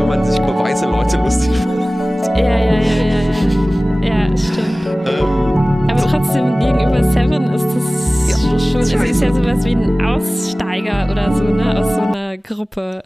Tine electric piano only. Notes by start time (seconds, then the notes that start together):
Already playing: F#3 A3 D4 A4 C#5 D5
0.22 F#5
0.44 G#5
0.56 A5
0.93 A5
1.26 F#3 A3 B3 D4
1.31 A4
2.00 D5 F#5
2.23 C#5 E5
2.36 A4 C#5
2.58 G#4 B4
2.70 E3 G#3 B3 D4 G#4
3.40 F3 G3 A#3 D4 G4
4.12 E3 F#3 A3
4.16 C#4 F#4
4.86 A4 C#5
5.09 F#4 A4
5.21 F#4 B5
5.45 C#4 E4
5.54 C#3 D3 F#3 A3 A5
5.60 F#4
5.92 F#5
6.29 C#5 E5 F#5
6.64 A4 C#5 D5
6.87 F#4 A4
6.97 D3 F#3 A3 B3
7.02 F#4
8.41 E3 G#3 B3 D4 G4
8.50 G#4
9.12 F3 G3 A#3 D4 F4
9.22 G4
9.83 F#3 A3 C#4
9.87 E4 A4
11.26 F#3 A3 C#4 D4
11.31 A4
11.66 E5
11.88 F#5
11.99 A5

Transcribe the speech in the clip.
wenn man sich über weiße Leute lustig macht. Ja, ja, ja, ja, ja. Ja, stimmt. Ähm, aber so. trotzdem gegenüber Seven ist das ja, schon, also ist ja sowas wie ein Aussteiger oder so, ne, aus so einer Gruppe.